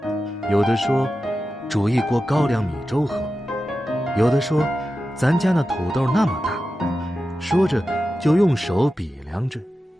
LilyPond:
\new Staff \with { instrumentName = "Upright piano" } { \time 12/8 \key aes \major \tempo 4. = 54 << { ees''8 f''16 g''16 f''16 des''16 ees''4 g''8 f''4 ees''8 c''16 des''16 ees''16 f''16 ees''8 | f''4 bes''8 aes''16 bes''16 c'''16 des'''16 c'''8 bes''4 aes''8 f''4 r8 | } \\ { aes,8 aes'8 aes8 aes'8 ees8 aes'8 c,8 aes'8 aes8 aes'8 c8 aes'8 | des,8 aes'8 aes8 aes'8 aes,8 aes'8 f,8 aes'8 aes8 aes'8 f8 aes'8 | } >> }